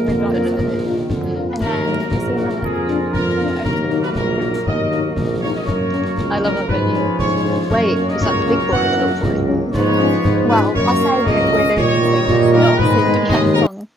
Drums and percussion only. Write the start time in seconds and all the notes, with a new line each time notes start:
0.08 concert bass drum, snare
0.33 snare
0.46 snare
0.58 concert bass drum, snare
1.10 concert bass drum, snare
1.61 concert bass drum, snare, crash
1.86 snare
1.99 snare
2.11 concert bass drum, snare
2.37 snare
2.50 snare
2.62 concert bass drum
2.88 snare
3.14 concert bass drum, snare
3.65 concert bass drum, snare, crash
3.90 snare
4.03 snare
4.15 concert bass drum, snare
4.41 snare
4.54 snare
4.66 concert bass drum
4.92 snare
5.16 concert bass drum, snare
5.67 concert bass drum, snare, crash
5.92 snare
6.05 snare
6.17 concert bass drum, snare
6.43 snare
6.56 snare
6.68 concert bass drum
6.94 snare
7.19 concert bass drum, snare
7.70 concert bass drum, snare, crash
7.96 snare
8.08 snare
8.21 concert bass drum, snare
8.46 snare
8.59 snare
8.72 concert bass drum, snare
9.23 concert bass drum, snare
9.74 concert bass drum, snare, crash
9.99 snare
10.12 snare
10.24 concert bass drum, snare
10.50 snare
10.63 snare
10.75 concert bass drum
11.01 snare
11.26 concert bass drum, snare
11.76 concert bass drum, snare, crash
12.02 snare
12.15 snare
12.27 concert bass drum, snare
12.53 snare
12.66 snare
12.78 concert bass drum
13.04 snare
13.29 concert bass drum, snare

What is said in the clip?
really likes don't know the them. name. Mm. And then we're seeing them at the O2 Academy in Brixton. I think. I love that venue. Wait, is that the big boy or the little boy? I don't know. Well, I say we're we're doing these things. It obviously depends on